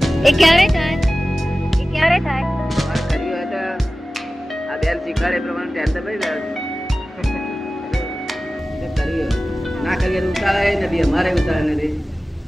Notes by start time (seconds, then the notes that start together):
Already playing: E1 F#3 G#3 E4 G#4 B4 C#5
0.00 B3 C#4 E4 F#4, snare, closed hi-hat
0.34 closed hi-hat
0.39 D#5
0.69 E1, kick, closed hi-hat
0.74 E5
1.02 F#1, kick, closed hi-hat
1.08 G#5
1.38 closed hi-hat
1.73 F#1, kick, closed hi-hat
2.08 B1
2.25 G#5
2.42 E5 B5
2.59 D#5
2.77 F#1 C#5 D#5, snare
2.93 B4, snare
3.08 G#3 A#3 C#4 F#4, kick, closed hi-hat
3.13 D#4 F#4 F5
3.80 kick, closed hi-hat
4.15 finger snap, closed hi-hat
4.50 D#5
4.83 kick, closed hi-hat
5.15 G#3 A#3 C4 C5, kick, closed hi-hat
5.20 D#4 F#4
5.25 C#4
5.86 kick, closed hi-hat
6.21 D#5, finger snap, closed hi-hat
6.56 F#5
6.89 A#5, kick, closed hi-hat
7.21 G#3 A#3 C#4, kick, closed hi-hat
7.26 D#4 F#4 G#5
7.93 F#5, kick, closed hi-hat
8.28 D#5, finger snap, closed hi-hat
8.96 C#5, kick, closed hi-hat
9.28 E3 A3 B3 D4 A4 B4, kick, closed hi-hat
9.33 E4 F#4
9.65 B4
10.00 D5, kick, closed hi-hat
10.34 E5, finger snap, closed hi-hat
11.03 kick, closed hi-hat
11.35 E1 G#3 B3 D4 D5, kick, closed hi-hat
11.39 A3 E4 F#4